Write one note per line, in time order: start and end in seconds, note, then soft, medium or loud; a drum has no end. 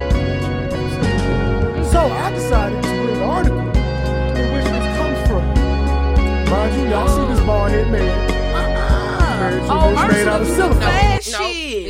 0.00 0.98 B2 soft
0.00 0.13 B4 medium
0.10 0.68 F#1 medium
0.10 1.01 D#3 medium
0.10 1.01 F#3 soft
0.10 0.37 B3 medium
0.10 0.37 D#4 medium
0.10 0.37 F#4 medium
0.10 1.91 F#4 medium
0.10 kick medium
0.10 closed hi-hat medium
0.15 0.75 C#5 medium
0.42 0.67 B3 medium
0.42 0.67 D#4 medium
0.42 0.67 F#4 medium
0.42 closed hi-hat soft
0.71 1.00 F#1 medium
0.71 0.97 B3 medium
0.71 0.97 D#4 medium
0.71 0.98 F#4 medium
0.71 closed hi-hat soft
0.75 1.04 B4 medium
1.01 1.59 F#1 medium
1.01 1.92 C#3 medium
1.01 1.27 G#3 medium
1.01 1.91 G#3 soft
1.01 1.91 A#3 soft
1.01 1.27 A#3 medium
1.01 1.28 F#4 medium
1.01 1.68 A#4 medium
1.01 snare soft
1.17 snare soft
1.32 1.58 G#3 medium
1.32 1.58 A#3 soft
1.32 1.58 F#4 medium
1.32 high tom medium
1.47 mid tom medium
1.62 1.88 G#3 medium
1.62 1.88 A#3 soft
1.62 1.89 F#4 medium
1.62 mid tom medium
1.78 floor tom medium
1.92 3.40 B1 medium
1.92 2.22 B2 medium
1.92 2.23 D#3 medium
1.92 5.53 D#3 soft
1.92 2.21 F#3 medium
1.92 3.73 F#3 medium
1.92 3.73 B3 soft
1.92 2.22 B3 medium
1.92 2.19 B3 medium
1.92 2.19 D#4 medium
1.92 2.22 D#4 medium
1.92 5.53 F#4 medium
1.92 2.19 F#4 medium
1.92 2.23 B4 medium
1.92 2.55 B4 medium
1.92 kick loud
1.92 crash medium
2.22 2.37 F#3 soft
2.22 2.48 B3 medium
2.22 2.38 B3 soft
2.22 2.49 D#4 medium
2.22 2.37 D#4 soft
2.22 2.49 F#4 medium
2.22 2.36 B4 soft
2.22 closed hi-hat soft
2.38 2.69 F#3 soft
2.38 2.68 B3 soft
2.38 2.67 D#4 soft
2.38 2.66 B4 soft
2.52 2.79 B3 medium
2.52 2.79 D#4 medium
2.52 2.79 F#4 medium
2.52 2.63 C#5 medium
2.52 kick medium
2.52 closed hi-hat soft
2.67 2.82 F#3 soft
2.67 2.83 B3 soft
2.67 2.83 D#4 soft
2.67 2.83 B4 soft
2.83 3.13 B2 medium
2.83 3.14 D#3 medium
2.83 3.11 F#3 medium
2.83 3.09 B3 medium
2.83 3.12 B3 medium
2.83 3.09 D#4 medium
2.83 3.13 D#4 medium
2.83 3.10 F#4 medium
2.83 3.14 B4 medium
2.83 3.41 B4 medium
2.83 cross-stick loud
2.83 closed hi-hat medium
3.13 3.28 F#3 soft
3.13 3.29 B3 soft
3.13 3.40 B3 medium
3.13 3.40 D#4 medium
3.13 3.28 D#4 soft
3.13 3.40 F#4 medium
3.13 3.27 B4 soft
3.13 closed hi-hat soft
3.28 3.60 F#3 soft
3.28 3.59 B3 soft
3.28 3.58 D#4 soft
3.28 3.57 B4 soft
3.44 3.73 A#1 medium
3.44 3.70 B3 medium
3.44 3.70 D#4 soft
3.44 3.70 F#4 medium
3.44 kick medium
3.44 closed hi-hat soft
3.59 3.74 F#3 soft
3.59 3.74 B3 soft
3.59 3.74 D#4 soft
3.59 3.74 B4 soft
3.74 5.22 C2 medium
3.74 4.05 C3 medium
3.74 4.05 D#3 medium
3.74 4.03 F#3 medium
3.74 4.00 G#3 medium
3.74 5.55 G#3 soft
3.74 4.00 C4 medium
3.74 4.04 C4 medium
3.74 5.55 C4 soft
3.74 4.04 D#4 medium
3.74 4.01 F#4 medium
3.74 4.05 G#4 medium
3.74 4.32 C5 medium
3.74 kick loud
3.74 closed hi-hat medium
4.04 4.20 F#3 medium
4.04 4.30 G#3 medium
4.04 4.30 C4 medium
4.04 4.20 C4 medium
4.04 4.19 D#4 soft
4.04 4.30 F#4 medium
4.04 4.18 G#4 medium
4.04 closed hi-hat soft
4.19 4.50 F#3 soft
4.19 4.50 C4 soft
4.19 4.49 D#4 soft
4.19 4.48 G#4 medium
4.34 4.61 G#3 medium
4.34 4.61 C4 medium
4.34 4.61 F#4 medium
4.34 4.64 D#5 medium
4.34 closed hi-hat soft
4.49 4.64 F#3 soft
4.49 4.64 C4 soft
4.49 4.65 D#4 soft
4.49 4.65 G#4 soft
4.64 4.95 C3 medium
4.64 4.95 D#3 medium
4.64 4.94 F#3 medium
4.64 4.91 G#3 medium
4.64 4.91 C4 medium
4.64 4.94 C4 medium
4.64 4.95 D#4 medium
4.64 4.92 F#4 medium
4.64 4.96 G#4 medium
4.64 4.72 D#5 medium
4.64 cross-stick medium
4.64 closed hi-hat medium
4.73 4.80 E5 medium
4.81 5.30 D#5 medium
4.95 5.10 F#3 soft
4.95 5.21 G#3 medium
4.95 5.10 C4 medium
4.95 5.22 C4 medium
4.95 5.09 D#4 medium
4.95 5.22 F#4 medium
4.95 5.09 G#4 medium
4.95 closed hi-hat soft
5.10 5.41 F#3 soft
5.10 5.41 C4 soft
5.10 5.40 D#4 soft
5.10 5.39 G#4 soft
5.25 5.54 C2 medium
5.25 5.52 G#3 medium
5.25 5.52 C4 medium
5.25 5.52 F#4 medium
5.25 kick medium
5.25 closed hi-hat soft
5.41 5.55 F#3 soft
5.41 5.56 C4 soft
5.41 5.56 D#4 medium
5.41 5.56 G#4 medium
5.55 7.04 C#2 medium
5.55 5.86 C#3 medium
5.55 10.98 C#3 medium
5.55 10.98 F#3 medium
5.55 5.85 F#3 medium
5.55 7.36 G#3 medium
5.55 5.82 G#3 medium
5.55 5.82 C#4 medium
5.55 5.85 C#4 medium
5.55 7.36 F#4 medium
5.55 5.83 F#4 medium
5.55 5.86 F#4 medium
5.55 5.87 G#4 medium
5.55 6.19 B4 medium
5.55 kick medium
5.55 closed hi-hat medium
5.86 6.01 F#3 medium
5.86 6.12 G#3 medium
5.86 6.12 C#4 medium
5.86 6.02 C#4 medium
5.86 6.13 F#4 medium
5.86 6.01 F#4 medium
5.86 6.00 G#4 medium
5.86 closed hi-hat soft
6.01 6.32 C#4 soft
6.01 6.32 F#4 soft
6.01 6.30 G#4 soft
6.16 6.43 G#3 medium
6.16 6.43 C#4 medium
6.16 6.43 F#4 medium
6.16 6.49 C#5 medium
6.16 kick medium
6.16 closed hi-hat soft
6.31 6.46 C#4 soft
6.31 6.46 F#4 soft
6.31 6.47 G#4 soft
6.46 6.77 C#3 medium
6.46 6.75 F#3 medium
6.46 6.73 G#3 medium
6.46 6.73 C#4 medium
6.46 6.76 C#4 medium
6.46 6.73 F#4 medium
6.46 6.77 F#4 medium
6.46 6.78 G#4 medium
6.46 7.04 B4 medium
6.46 cross-stick medium
6.46 closed hi-hat medium
6.76 6.92 F#3 soft
6.76 7.03 G#3 medium
6.76 7.03 C#4 soft
6.76 6.93 C#4 soft
6.76 7.03 F#4 medium
6.76 6.92 F#4 medium
6.76 6.91 G#4 soft
6.76 closed hi-hat soft
6.92 7.23 C#4 soft
6.92 7.22 F#4 soft
6.92 7.21 G#4 soft
7.07 7.36 E1 medium
7.07 7.33 G#3 medium
7.07 7.34 C#4 medium
7.07 7.34 F#4 medium
7.07 kick medium
7.07 closed hi-hat soft
7.22 7.36 C#4 soft
7.22 7.37 F#4 soft
7.22 7.38 G#4 medium
7.37 8.86 F#1 medium
7.37 7.66 F#3 medium
7.37 7.64 A#3 medium
7.37 9.19 A#3 medium
7.37 7.64 C#4 medium
7.37 7.67 C#4 medium
7.37 7.64 F#4 medium
7.37 7.68 F#4 medium
7.37 9.19 F#4 medium
7.37 7.69 A#4 medium
7.37 8.01 C#5 medium
7.37 kick loud
7.37 closed hi-hat medium
7.67 7.83 F#3 soft
7.67 7.94 A#3 medium
7.67 7.94 C#4 medium
7.67 7.84 C#4 medium
7.67 7.94 F#4 medium
7.67 7.83 F#4 soft
7.67 7.82 A#4 medium
7.67 closed hi-hat soft
7.83 8.14 C#4 soft
7.83 8.13 F#4 soft
7.83 8.12 A#4 soft
7.98 8.25 A#3 medium
7.98 8.25 C#4 medium
7.98 8.25 F#4 medium
7.98 8.29 D#5 medium
7.98 closed hi-hat soft
8.13 8.28 C#4 soft
8.13 8.29 F#4 soft
8.13 8.29 A#4 soft
8.28 8.57 F#3 medium
8.28 8.55 A#3 medium
8.28 8.55 C#4 medium
8.28 8.58 C#4 medium
8.28 8.55 F#4 medium
8.28 8.59 F#4 medium
8.28 8.60 A#4 medium
8.28 8.94 D#5 medium
8.28 cross-stick loud
8.28 closed hi-hat medium
8.58 8.74 F#3 soft
8.58 8.85 C#4 medium
8.58 8.75 C#4 soft
8.58 8.85 F#4 medium
8.58 8.74 F#4 medium
8.58 8.72 A#4 medium
8.58 closed hi-hat soft
8.73 9.05 C#4 soft
8.73 9.04 F#4 soft
8.73 9.03 A#4 soft
8.90 9.18 A#1 medium
8.90 9.16 A#3 medium
8.90 9.16 C#4 medium
8.90 9.16 F#4 medium
8.90 kick medium
8.90 closed hi-hat soft
9.04 9.19 C#4 soft
9.04 9.20 F#4 soft
9.04 9.20 A#4 soft
9.19 10.68 B1 medium
9.19 9.50 B2 medium
9.19 11.18 B2 soft
9.19 9.50 D#3 medium
9.19 9.49 F#3 medium
9.19 9.46 B3 medium
9.19 9.46 C#4 medium
9.19 9.50 C#4 medium
9.19 9.46 D#4 medium
9.19 9.50 D#4 medium
9.19 11.18 D#4 medium
9.19 9.51 B4 medium
9.19 9.78 B4 medium
9.19 kick loud
9.19 closed hi-hat medium
9.50 9.65 F#3 soft
9.50 9.77 B3 medium
9.50 9.66 C#4 medium
9.50 9.77 C#4 medium
9.50 9.77 D#4 medium
9.50 9.65 D#4 medium
9.50 9.64 B4 soft
9.50 closed hi-hat soft
9.66 9.97 F#3 soft
9.66 9.96 C#4 soft
9.66 9.95 D#4 soft
9.66 9.95 B4 soft
9.80 10.07 B3 medium
9.80 10.07 C#4 medium
9.80 10.07 D#4 medium
9.80 10.13 C#5 medium
9.80 kick medium
9.80 closed hi-hat soft
9.96 10.11 F#3 soft
9.96 10.11 C#4 soft
9.96 10.12 D#4 soft
9.96 10.11 B4 soft
10.11 10.42 B2 medium
10.11 10.42 D#3 medium
10.11 10.40 F#3 medium
10.11 10.37 B3 medium
10.11 10.38 C#4 medium
10.11 10.41 C#4 medium
10.11 10.38 D#4 medium
10.11 10.42 D#4 medium
10.11 10.70 A#4 medium
10.11 snare loud
10.11 closed hi-hat medium
10.41 10.57 F#3 soft
10.41 10.68 B3 medium
10.41 10.68 C#4 medium
10.41 10.57 C#4 medium
10.41 10.68 D#4 medium
10.41 10.56 D#4 medium
10.41 10.55 B4 medium
10.41 closed hi-hat soft
10.56 10.87 F#3 soft
10.56 10.87 C#4 soft
10.56 10.86 D#4 soft
10.56 10.85 B4 soft
10.72 11.01 F#1 medium
10.72 10.98 B3 medium
10.72 10.98 C#4 medium
10.72 10.99 D#4 medium
10.72 kick medium
10.72 closed hi-hat soft
10.86 11.02 F#3 soft
10.86 11.02 C#4 soft
10.86 11.02 D#4 soft
10.86 11.02 B4 medium
10.98 11.18 G#2 medium
10.98 11.03 C#5 medium
11.02 11.18 G#1 medium
11.02 11.18 D#3 medium
11.02 11.18 G#3 medium
11.02 11.18 A#3 medium
11.02 11.18 B3 medium
11.02 11.18 D#4 medium
11.02 11.18 G#4 medium
11.02 kick loud
11.02 closed hi-hat medium
11.06 11.18 B4 medium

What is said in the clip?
that you niggas would say that. Mm. So I decided to bring the article in which this comes from. Mind you, y'all see this bald head man uh uh. Oh, bitch Ursula, made out of cellophane.